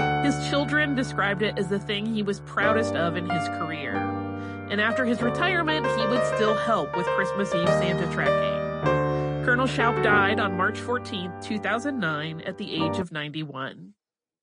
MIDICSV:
0, 0, Header, 1, 2, 480
1, 0, Start_track
1, 0, Key_signature, -2, "minor"
1, 0, Tempo, 661521
1, 1919, Time_signature, 4, 2, 24, 8
1, 2875, Tempo, 624350
1, 4795, Tempo, 604839
1, 7195, Tempo, 662252
1, 9759, End_track
2, 0, Start_track
2, 0, Title_t, "Grand piano"
2, 0, Program_c, 0, 0
2, 0, Control_c, 0, 64, 127
2, 0, Note_on_c, 0, 38, 64
2, 0, Note_on_c, 0, 57, 52
2, 0, Note_on_c, 0, 62, 51
2, 0, Note_on_c, 0, 69, 55
2, 0, Note_on_c, 0, 78, 104
2, 8, Control_c, 0, 64, 0
2, 142, Control_c, 0, 64, 127
2, 1432, Note_off_c, 0, 78, 0
2, 1874, Note_off_c, 0, 38, 0
2, 1879, Note_off_c, 0, 57, 0
2, 1881, Note_off_c, 0, 62, 0
2, 1886, Note_off_c, 0, 69, 0
2, 1886, Note_on_c, 0, 43, 54
2, 1892, Note_on_c, 0, 58, 46
2, 1901, Note_on_c, 0, 62, 46
2, 1906, Note_on_c, 0, 74, 99
2, 1910, Note_on_c, 0, 67, 47
2, 1934, Control_c, 0, 64, 0
2, 2071, Control_c, 0, 64, 127
2, 2392, Note_on_c, 0, 77, 95
2, 2394, Note_off_c, 0, 74, 0
2, 2826, Note_off_c, 0, 43, 0
2, 2833, Note_off_c, 0, 58, 0
2, 2837, Note_on_c, 0, 43, 56
2, 2838, Note_off_c, 0, 62, 0
2, 2843, Note_off_c, 0, 67, 0
2, 2847, Note_on_c, 0, 58, 44
2, 2855, Note_on_c, 0, 62, 42
2, 2861, Note_on_c, 0, 67, 47
2, 2865, Note_on_c, 0, 79, 83
2, 2872, Note_off_c, 0, 77, 0
2, 3597, Note_on_c, 0, 75, 87
2, 3599, Note_off_c, 0, 79, 0
2, 3794, Note_off_c, 0, 43, 0
2, 3799, Note_off_c, 0, 58, 0
2, 3804, Note_off_c, 0, 62, 0
2, 3807, Note_off_c, 0, 67, 0
2, 3820, Note_on_c, 0, 38, 54
2, 3826, Note_on_c, 0, 57, 47
2, 3836, Note_on_c, 0, 60, 46
2, 3840, Note_off_c, 0, 75, 0
2, 3844, Note_on_c, 0, 66, 45
2, 3847, Note_on_c, 0, 74, 81
2, 3858, Control_c, 0, 64, 0
2, 3990, Control_c, 0, 64, 127
2, 4200, Note_on_c, 0, 70, 88
2, 4201, Note_off_c, 0, 74, 0
2, 4319, Note_off_c, 0, 70, 0
2, 4319, Note_on_c, 0, 72, 100
2, 4438, Note_off_c, 0, 72, 0
2, 4443, Note_on_c, 0, 74, 94
2, 4560, Note_off_c, 0, 74, 0
2, 4564, Note_on_c, 0, 75, 106
2, 4680, Note_off_c, 0, 75, 0
2, 4690, Note_on_c, 0, 72, 91
2, 4803, Note_off_c, 0, 72, 0
2, 4810, Control_c, 0, 64, 0
2, 4810, Note_on_c, 0, 74, 106
2, 4930, Control_c, 0, 64, 127
2, 5170, Note_off_c, 0, 74, 0
2, 5172, Note_on_c, 0, 70, 93
2, 5279, Note_on_c, 0, 72, 101
2, 5287, Note_off_c, 0, 70, 0
2, 5634, Note_on_c, 0, 74, 102
2, 5635, Note_off_c, 0, 72, 0
2, 5711, Note_off_c, 0, 38, 0
2, 5714, Note_off_c, 0, 57, 0
2, 5719, Note_off_c, 0, 60, 0
2, 5723, Note_off_c, 0, 66, 0
2, 5727, Note_on_c, 0, 39, 68
2, 5730, Note_on_c, 0, 55, 56
2, 5744, Note_on_c, 0, 58, 53
2, 5752, Note_on_c, 0, 75, 121
2, 5753, Note_on_c, 0, 67, 58
2, 5754, Note_off_c, 0, 74, 0
2, 5766, Control_c, 0, 64, 0
2, 5896, Control_c, 0, 64, 127
2, 6223, Note_on_c, 0, 74, 116
2, 6229, Note_off_c, 0, 75, 0
2, 6662, Note_off_c, 0, 39, 0
2, 6664, Note_off_c, 0, 55, 0
2, 6671, Note_off_c, 0, 58, 0
2, 6672, Note_on_c, 0, 38, 72
2, 6675, Note_off_c, 0, 67, 0
2, 6679, Note_on_c, 0, 57, 57
2, 6687, Note_on_c, 0, 62, 59
2, 6698, Note_on_c, 0, 66, 57
2, 6698, Note_on_c, 0, 72, 113
2, 6701, Note_off_c, 0, 74, 0
2, 6720, Control_c, 0, 64, 0
2, 6837, Control_c, 0, 64, 127
2, 7418, Note_on_c, 0, 69, 93
2, 7422, Note_off_c, 0, 72, 0
2, 7533, Note_off_c, 0, 66, 0
2, 7539, Note_off_c, 0, 69, 0
2, 7544, Note_on_c, 0, 66, 82
2, 7620, Note_off_c, 0, 38, 0
2, 7621, Note_on_c, 0, 43, 53
2, 7623, Note_off_c, 0, 57, 0
2, 7626, Note_off_c, 0, 62, 0
2, 7635, Note_on_c, 0, 58, 44
2, 7639, Note_on_c, 0, 62, 47
2, 7648, Note_on_c, 0, 67, 82
2, 7663, Note_off_c, 0, 66, 0
2, 7675, Control_c, 0, 64, 0
2, 7813, Control_c, 0, 64, 127
2, 9104, Note_off_c, 0, 67, 0
2, 9549, Note_off_c, 0, 43, 0
2, 9556, Note_off_c, 0, 58, 0
2, 9558, Note_off_c, 0, 62, 0
2, 9577, Note_on_c, 0, 43, 46
2, 9583, Note_on_c, 0, 58, 38
2, 9591, Note_on_c, 0, 62, 38
2, 9598, Note_on_c, 0, 67, 38
2, 9599, Note_on_c, 0, 86, 70
2, 9606, Note_on_c, 0, 82, 58
2, 9609, Note_on_c, 0, 74, 55
2, 9611, Control_c, 0, 64, 0
2, 9747, Control_c, 0, 64, 127
2, 9759, Note_off_c, 0, 43, 0
2, 9759, Note_off_c, 0, 58, 0
2, 9759, Note_off_c, 0, 62, 0
2, 9759, Note_off_c, 0, 67, 0
2, 9759, Note_off_c, 0, 74, 0
2, 9759, Note_off_c, 0, 82, 0
2, 9759, Note_off_c, 0, 86, 0
2, 9759, End_track
0, 0, End_of_file